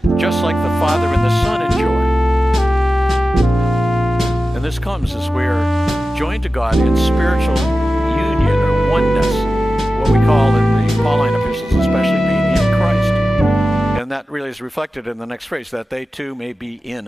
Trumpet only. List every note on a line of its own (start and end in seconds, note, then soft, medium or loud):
0.11 0.96 D4 medium
0.94 1.79 F4 medium
1.77 2.59 A4 medium
2.58 3.38 G4 medium
3.43 4.75 F4 medium
5.10 6.43 D4 medium
6.80 7.64 C4 medium
7.63 8.49 E4 medium
8.47 9.33 B4 medium
9.32 10.10 A4 medium
10.14 10.89 G4 medium
10.98 11.55 B4 medium
11.79 12.62 E5 medium
12.60 13.43 D5 medium
13.41 13.99 D4 medium